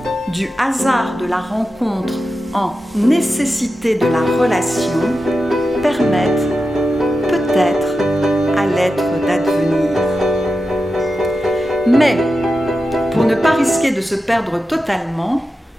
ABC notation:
X:1
M:4/4
L:1/8
Q:1/4=121
K:Em
V:1 name="Upright piano"
[ca]6 z2 | z8 | [B,EGB] [B,EGB] [B,EGB] [B,EGd] [B,EGB] [B,EGd] [B,EGB] [B,EGB] | [DFAd] [DFAd] [DFAd] [DFAd] [DFAB] [DFAd] [DFAd] [DFAd] |
[DGBd] [DGBd] [DGBe] [DGBe] [DGBe] [DGBd] [DGBd] [DGBd] | [FABd] [FABd] [FABd] [FABd] [FABd] [FABd] [FABd] [FABd] | [EGBe] [EGBe] [EGBg] [EGBe] [EGBe] [EGBd] [EGBe] [EGBe] |]
V:2 name="Upright piano" clef=bass
z3 [F,A,C] z4 | [F,A,C]4 [F,A,C] z3 | [E,,B,,]8 | [D,,A,,]8 |
[G,,D,]8 | [F,,F,]8 | [E,,B,,]8 |]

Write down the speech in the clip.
du hasard de la rencontre en nécessité de la relation permette peut-être à l'être d'advenir. Mais, pour ne pas risquer de se perdre totalement,